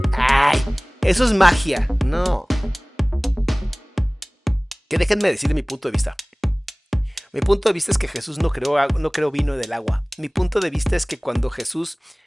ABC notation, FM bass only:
X:1
M:4/4
L:1/16
Q:"Swing 16ths" 1/4=122
K:F#m
V:1 name="FM bass" clef=bass
z F,,, F,,, z2 F,,, z3 F,,, z F,,, z2 F,,, A,,, | z F,,, F,,, z2 F,,, z3 C,, A,,, F,,, z E,,, z2 | z16 | z16 |
z16 | z16 |]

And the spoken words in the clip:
¡Ay! Eso es magia. No. Que déjenme decirle mi punto de vista. Mi punto de vista es que Jesús no creó, no creó vino del agua. Mi punto de vista es que cuando Jesús